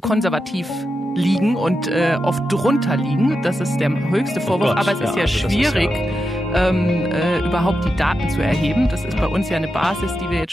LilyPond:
<<
  \new Staff \with { instrumentName = "Clean electric guitar" } { \time 4/4 \key bes \minor \tempo 4 = 92 bes8 c'8 des'4 des'8 ees'8 f'4 | bes8 c'8 des'4 des'8 ees'8 f'4 | c'8 des'8 ees'4 ees'8 ees'8 f'4 | c'8 des'8 ees'4 ees'8 ees'8 f'4 | }
  \new Staff \with { instrumentName = "Analog synth pad" } { \clef bass \time 4/4 \key bes \minor << { <des bes>1~ | <des bes>1 | <f c''>1~ | <f c''>1 | } \\ { aes1~ | aes1~ | aes1~ | aes1 | } >> }
  \new Staff \with { instrumentName = "Fingered electric bass" } { \clef bass \time 4/4 \key bes \minor r1 | r1 | aes,,1 | aes,,1 | }
  \new DrumStaff \with { instrumentName = "Drums" } \drummode { \time 4/4 r4 r4 r4 r4 | r4 r4 r4 r4 | <bd tomfh>8. tomfh16 r4 bd4 r16 tomfh8 tomfh16 | <bd tomfh>8. tomfh16 sn8 bd8 bd4 sn16 tomfh8 tomfh16 | }
>>